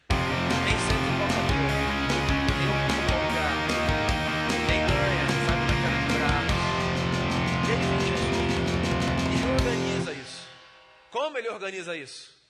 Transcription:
0.10 picked electric bass F1, distorted electric guitar F2 C3 F3, kick, open hi-hat
0.30 picked electric bass F1, distorted electric guitar F2 C3 F3
0.49 picked electric bass F1, distorted electric guitar F2 C3 F3, snare, open hi-hat
0.69 picked electric bass A#1, distorted electric guitar F2 C3 F3, kick
0.89 picked electric bass F1, distorted electric guitar F2 C3 F3, kick, open hi-hat
1.08 picked electric bass F1, distorted electric guitar F2 C3 F3
1.26 picked electric bass F1, distorted electric guitar F2 C3 F3, snare, open hi-hat
1.49 picked electric bass C#2, distorted electric guitar C#3 G#3 C#4, kick
1.66 picked electric bass C#2, distorted electric guitar C#3 G#3 C#4, open hi-hat
1.86 picked electric bass C#2, distorted electric guitar C#3 G#3 C#4
2.07 picked electric bass C#2, distorted electric guitar C#3 G#3, snare, open hi-hat
2.11 distorted electric guitar C#4
2.28 picked electric bass C#2, distorted electric guitar C#3 G#3 C#4, kick
2.48 picked electric bass C#2, distorted electric guitar C#3 G#3 C#4, kick, open hi-hat
2.68 picked electric bass C#2, distorted electric guitar C#3 G#3 C#4
2.87 picked electric bass C#2, distorted electric guitar C#3 G#3 C#4, snare, open hi-hat
3.07 picked electric bass D#2, distorted electric guitar D#3 A#3 D#4, kick
3.29 picked electric bass D#2, distorted electric guitar D#3 A#3 D#4, open hi-hat
3.47 picked electric bass D#2, distorted electric guitar D#3 A#3 D#4
3.67 picked electric bass D#2, distorted electric guitar D#3 A#3 D#4, snare, open hi-hat
3.87 picked electric bass G#2, distorted electric guitar D#3 A#3 D#4, kick
4.08 picked electric bass D#2, distorted electric guitar D#3 A#3 D#4, kick, open hi-hat
4.27 picked electric bass D#2, distorted electric guitar D#3 A#3 D#4
4.47 picked electric bass D#2, distorted electric guitar D#3 A#3 D#4, snare, open hi-hat
4.67 picked electric bass D#2, distorted electric guitar D#3 A#3 D#4, kick
4.86 picked electric bass C#2, distorted electric guitar A#2 F3 A#3, kick, open hi-hat
5.07 picked electric bass C#2, distorted electric guitar A#2 F3 A#3
5.27 picked electric bass C#2, distorted electric guitar A#2 F3 A#3, snare, open hi-hat
5.48 picked electric bass C#2, distorted electric guitar A#2 F3 A#3, kick
5.67 picked electric bass C#2, distorted electric guitar A#2 F3 A#3, kick, open hi-hat
5.87 picked electric bass C#2, distorted electric guitar A#2 F3 A#3
6.06 picked electric bass C#2, distorted electric guitar A#2 F3 A#3, snare, open hi-hat
6.27 picked electric bass E2, distorted electric guitar A#2 F3 A#3, kick
6.47 picked electric bass F1, distorted electric guitar F2 C3, kick, crash
6.51 distorted electric guitar F3
6.69 floor tom
6.79 snare
6.86 floor tom
6.95 snare
7.03 floor tom
7.12 snare
7.21 floor tom
7.30 snare
7.37 floor tom
7.46 snare
7.54 floor tom
7.63 snare
7.71 floor tom
7.81 snare
7.89 floor tom
7.99 snare
8.06 floor tom
8.15 snare
8.23 floor tom
8.32 snare
8.40 floor tom
8.49 snare
8.57 floor tom
8.66 snare
8.74 floor tom
8.83 snare
8.91 floor tom
9.00 snare
9.08 floor tom
9.18 snare
9.26 floor tom
9.35 snare
9.43 floor tom
9.58 kick, crash

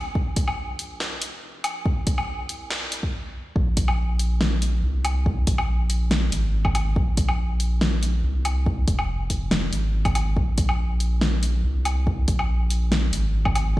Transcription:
Already playing: sub bass A#1
0.15 sub bass A#1, kick
0.36 kick, closed hi-hat
0.48 low woodblock
0.79 sub bass A#1, closed hi-hat
1.00 snare
1.22 sub bass F1, closed hi-hat
1.64 sub bass A#1, closed hi-hat, low woodblock
1.86 kick
2.07 kick, closed hi-hat
2.18 low woodblock
2.49 sub bass C2, closed hi-hat
2.71 snare
2.92 closed hi-hat
3.03 kick
3.56 sub bass A#1, kick
3.77 kick, closed hi-hat
3.88 low woodblock
4.19 closed hi-hat
4.41 snare
4.62 closed hi-hat
4.83 sub bass C2
5.05 closed hi-hat, low woodblock
5.26 kick
5.47 sub bass A#1, kick, closed hi-hat
5.58 low woodblock
5.90 closed hi-hat
6.11 snare
6.32 sub bass G#1, closed hi-hat
6.65 kick, low woodblock
6.75 closed hi-hat, low woodblock
6.96 sub bass A#1, kick
7.17 kick, closed hi-hat
7.29 low woodblock
7.60 closed hi-hat
7.81 snare
8.03 closed hi-hat
8.24 sub bass C2
8.45 closed hi-hat, low woodblock
8.66 kick
8.88 sub bass F1, kick, closed hi-hat
8.99 low woodblock
9.30 kick, closed hi-hat
9.51 snare
9.73 sub bass G#1, closed hi-hat
10.05 kick, closed hi-hat, low woodblock
10.15 closed hi-hat, low woodblock
10.37 sub bass A#1, kick
10.58 kick, closed hi-hat
10.69 low woodblock
11.00 closed hi-hat
11.21 snare
11.43 closed hi-hat
11.64 sub bass C2
11.85 closed hi-hat, low woodblock
12.07 kick
12.28 sub bass A#1, kick, closed hi-hat
12.39 low woodblock
12.70 closed hi-hat
12.92 snare
13.13 sub bass G#1, closed hi-hat
13.45 kick, low woodblock
13.55 closed hi-hat, low woodblock

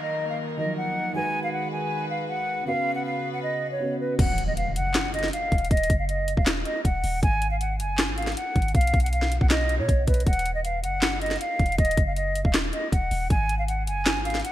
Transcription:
Already playing: grand piano D#3 F3 F#3 A#4, string section D#3 A#3 D#4 A#4, downlifter
0.01 flute D#5
0.29 flute F5
0.57 grand piano D#3 F3 F#3 A#4, flute D#5
0.77 flute F#5
1.13 grand piano D#3 G#3 F#4 B4, string section G#3 F#4 B4, flute G#5
1.44 flute F5
1.53 flute F#5
1.72 flute G#5
2.10 flute F5
2.29 flute F#5
2.65 grand piano C#3 B3 F#4 B4, string section C#3 B3 B4, flute F5
2.95 flute F#5
3.05 flute F5
3.33 flute F#5
3.43 flute D#5
3.72 flute C#5
3.80 grand piano C#3 B3 F#4 B4
4.00 flute B4
4.19 808-style bass D#1, flute F#5, kick, closed hi-hat, crash, impact
4.38 closed hi-hat
4.47 flute D#5
4.57 flute F5, closed hi-hat
4.76 808-style bass F#1, flute F#5, closed hi-hat
4.94 snare, clap, closed hi-hat
5.14 flute D#5, closed hi-hat
5.19 closed hi-hat
5.23 snare, closed hi-hat
5.28 closed hi-hat
5.33 flute F5, closed hi-hat
5.52 808-style bass D#1, kick, closed hi-hat
5.58 closed hi-hat
5.65 closed hi-hat
5.71 808-style bass D#1, flute D#5, kick, closed hi-hat
5.77 closed hi-hat
5.83 closed hi-hat
5.90 808-style bass F#1, kick, closed hi-hat
5.99 flute F5
6.09 flute D#5, closed hi-hat
6.28 closed hi-hat
6.37 808-style bass D#1, flute F5, kick
6.46 snare, clap, closed hi-hat
6.65 flute D#5, closed hi-hat
6.85 808-style bass D#1, flute F#5, kick, closed hi-hat
7.04 808-style bass D#1, open hi-hat
7.23 808-style bass G#1, flute G#5, kick, closed hi-hat
7.42 closed hi-hat
7.51 flute F5
7.60 flute F#5, closed hi-hat
7.80 808-style bass F#1, flute G#5, closed hi-hat
7.98 snare, clap, closed hi-hat
8.08 808-style bass G#1
8.17 flute F5, closed hi-hat
8.22 closed hi-hat
8.27 snare, closed hi-hat
8.32 closed hi-hat
8.36 flute F#5, closed hi-hat
8.56 808-style bass G#1, kick, closed hi-hat
8.62 closed hi-hat
8.68 closed hi-hat
8.75 808-style bass B1, flute F5, kick, closed hi-hat
8.81 closed hi-hat
8.87 closed hi-hat
8.94 808-style bass B1, kick, closed hi-hat
9.00 flute F#5, closed hi-hat
9.06 closed hi-hat
9.13 flute F5, closed hi-hat
9.22 snare
9.32 closed hi-hat
9.41 808-style bass B1, flute F#5, kick
9.50 flute D#5, snare, clap, closed hi-hat
9.69 closed hi-hat
9.79 808-style bass B2, flute C#5
9.89 808-style bass B1, kick, closed hi-hat
10.07 808-style bass B1, flute B4, kick, closed hi-hat, open hi-hat
10.14 closed hi-hat
10.20 closed hi-hat
10.27 808-style bass D#1, flute F#5, kick, closed hi-hat
10.33 closed hi-hat
10.39 closed hi-hat
10.46 closed hi-hat
10.55 flute D#5
10.64 flute F5, closed hi-hat
10.84 808-style bass F#1, flute F#5, closed hi-hat
11.02 snare, clap, closed hi-hat
11.22 flute D#5, closed hi-hat
11.26 closed hi-hat
11.31 snare, closed hi-hat
11.36 closed hi-hat
11.41 flute F5, closed hi-hat
11.59 808-style bass D#1, kick, closed hi-hat
11.66 closed hi-hat
11.72 closed hi-hat
11.78 808-style bass D#1, flute D#5, kick, closed hi-hat
11.85 closed hi-hat
11.91 closed hi-hat
11.97 808-style bass F#1, kick, closed hi-hat
12.07 flute F5
12.16 flute D#5, closed hi-hat
12.35 closed hi-hat
12.45 808-style bass D#1, flute F5, kick
12.54 snare, clap, closed hi-hat
12.73 flute D#5, closed hi-hat
12.92 808-style bass D#1, flute F#5, kick, closed hi-hat
13.11 808-style bass D#1, open hi-hat
13.30 808-style bass G#1, flute G#5, kick, closed hi-hat
13.49 closed hi-hat
13.59 flute F5
13.68 flute F#5, closed hi-hat
13.87 808-style bass F#1, flute G#5, closed hi-hat
14.05 snare, clap, closed hi-hat
14.16 808-style bass G#1
14.25 flute F5, closed hi-hat
14.30 closed hi-hat
14.35 snare, closed hi-hat
14.40 closed hi-hat
14.44 flute F#5, closed hi-hat

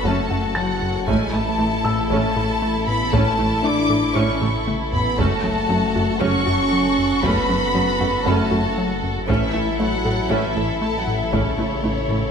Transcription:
Already playing: detuned saw bass F#1, violin section F#4 A4
0.04 double bass section F#1, analog synth bass F#2, cello section F#2, synth arpeggio sound F#3, french horn section A3, viola section A3 C#4, violin section A5
0.30 double bass section F#1, analog synth bass F#2, cello section F#2, viola section A3, synth arpeggio sound F#4
0.55 analog synth bass F#3, french horn section F#3, violin section F#5, felt piano A5 A6
0.82 analog synth bass F#2
1.06 detuned saw bass A1, double bass section A1, analog synth bass A2, cello section A2, french horn section G#3, viola section A3 C#4, synth arpeggio sound A3, violin section E4 A4 G#5, taiko
1.33 double bass section A1, cello section A2, viola section A3, analog synth bass A3, french horn section A3, synth arpeggio sound E4, violin section A5
1.59 double bass section A1, cello section A2, viola section E3 A3, analog synth bass A3, synth arpeggio sound E4
1.84 double bass section A1, cello section A2, analog synth bass A2, viola section A3, synth arpeggio sound A4, felt piano E6
2.09 double bass section A1, cello section A2, analog synth bass A2, synth arpeggio sound A3, viola section A3 C#4, french horn section A3, violin section A5
2.36 double bass section A1, cello section A2, analog synth bass A2, viola section A3, synth arpeggio sound A4
2.62 analog synth bass A3
2.88 analog synth bass A2, french horn section B3, violin section B5
3.13 double bass section A1, cello section A2, analog synth bass A2, viola section A3 C#4, synth arpeggio sound A3, french horn section A3, violin section A5, taiko
3.39 double bass section A1, cello section A2, analog synth bass A3, viola section A3, synth arpeggio sound E4
3.64 double bass section A1, cello section A2, viola section E3 A3, analog synth bass A3, french horn section D4, synth arpeggio sound E4, violin section D6
3.90 double bass section A1, analog synth bass A2, cello section A2, viola section A3, synth arpeggio sound A4
4.15 double bass section A1, analog synth bass A2, cello section A2, viola section A3 C#4, synth arpeggio sound A3, french horn section C#4, violin section C#6
4.41 double bass section A1, cello section A2, analog synth bass A2, viola section A3, synth arpeggio sound A4, taiko mid
4.68 analog synth bass A3, taiko mid
4.92 analog synth bass A2, french horn section B3, violin section B5, taiko low
5.18 detuned saw bass F#1, double bass section F#1, cello section F#2, analog synth bass F#2, synth arpeggio sound F#3, viola section A3 C#4, french horn section A3, violin section F#4 A4 A5, taiko
5.44 double bass section F#1, cello section F#2, analog synth bass F#3, viola section A3, synth arpeggio sound C#4
5.69 double bass section F#1, cello section F#2, analog synth bass F#3, viola section F#3 A3, synth arpeggio sound C#4
5.95 double bass section F#1, analog synth bass F#2, cello section F#2, viola section A3, synth arpeggio sound F#4
6.20 double bass section F#1, cello section F#2, analog synth bass F#2, synth arpeggio sound F#3, viola section A3 C#4, french horn section C#4, violin section C#6
6.46 double bass section F#1, cello section F#2, analog synth bass F#2, viola section A3, synth arpeggio sound F#4
6.73 analog synth bass F#3
6.99 analog synth bass F#2
7.23 double bass section F#1, cello section F#2, analog synth bass F#2, synth arpeggio sound F#3, viola section A3 C#4, french horn section B3, violin section B5, taiko
7.49 double bass section F#1, cello section F#2, analog synth bass F#3, viola section A3, synth arpeggio sound C#4
7.74 double bass section F#1, cello section F#2, viola section F#3 A3, analog synth bass F#3, synth arpeggio sound C#4
8.00 double bass section F#1, cello section F#2, analog synth bass F#2, viola section A3, synth arpeggio sound F#4
8.25 double bass section F#1, cello section F#2, analog synth bass F#2, synth arpeggio sound F#3, viola section A3 C#4, french horn section A3, violin section A5, felt piano B5
8.51 double bass section F#1, analog synth bass F#2, cello section F#2, viola section A3, synth arpeggio sound F#4
8.78 analog synth bass F#3
9.04 analog synth bass F#2
9.28 double bass section A1, detuned saw bass A1, cello section A2, analog synth bass A2, french horn section E3, viola section A3 C#4, synth arpeggio sound A3, violin section E4 A4 E5, taiko
9.53 double bass section A1, cello section A2, viola section A3, analog synth bass A3, synth arpeggio sound E4
9.79 double bass section A1, cello section A2, viola section E3 A3, french horn section F#3, analog synth bass A3, synth arpeggio sound E4, violin section F#5
10.04 double bass section A1, cello section A2, analog synth bass A2, viola section A3, synth arpeggio sound A4
10.29 double bass section A1, analog synth bass A2, cello section A2, viola section A3 C#4, synth arpeggio sound A3, violin section E5
10.33 french horn section E3
10.55 double bass section A1, cello section A2, analog synth bass A2, viola section A3, synth arpeggio sound A4
10.81 analog synth bass A3, french horn section A3, violin section A5
10.99 french horn section F#3, violin section F#5
11.08 analog synth bass A2
11.16 french horn section E3, violin section E5
11.33 double bass section A1, analog synth bass A2, cello section A2, french horn section C#3, viola section A3 C#4, synth arpeggio sound A3, violin section C#5, taiko
11.58 double bass section A1, cello section A2, analog synth bass A3, viola section A3, synth arpeggio sound E4
11.84 double bass section A1, cello section A2, viola section E3 A3, analog synth bass A3, synth arpeggio sound E4
12.09 double bass section A1, analog synth bass A2, cello section A2, viola section A3, synth arpeggio sound A4

